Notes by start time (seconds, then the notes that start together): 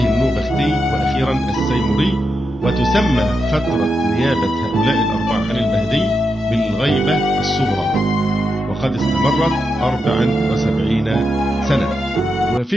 Already playing: B1 B2 D#3 F#3 B3 F#4 E5
0.50 C#2 C#3 E3 G#3 C#4 F#5
0.54 G#4
1.31 G#5
1.56 C#2 C#3 E3 B3 C#4 B5
1.60 A4
2.62 B1 B2 F#3 B3 D#4 A5
2.66 A4
3.15 D#5
3.42 E5
3.66 E2 E3 G#3 B3 G#4 G#5
4.21 B5
4.72 A1 A2 E3 A3 C#4 A4 A5
5.28 D5
5.54 E5
6.35 E5
6.85 G1 G2 D3 G3 B3 D4 G4 F#5
7.69 G5
7.92 G#1 G#2 D#3 G#3 C4 F#4 C6
7.96 F#4
8.97 C#2 C#3 G#3 B3 C#4 E4 B5
9.53 G#5
9.80 F#5
10.04 D2 D3 E3 F3 A3 D4 F5
11.09 C#2 C#3 G#3 B3 C#4 F4 G#5
11.64 C#5
11.90 F5
12.14 F#1 F#2 E3 F#3 A3 C#4 E4 F#4 F#5
12.18 F#4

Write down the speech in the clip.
النوبختي وأخيرا السيمري وتسمى فترة نيابة هؤلاء الأربعة عن المهدي بالغيبة الصغرى وقد استمرت أربعا وسبعين سنة. وفي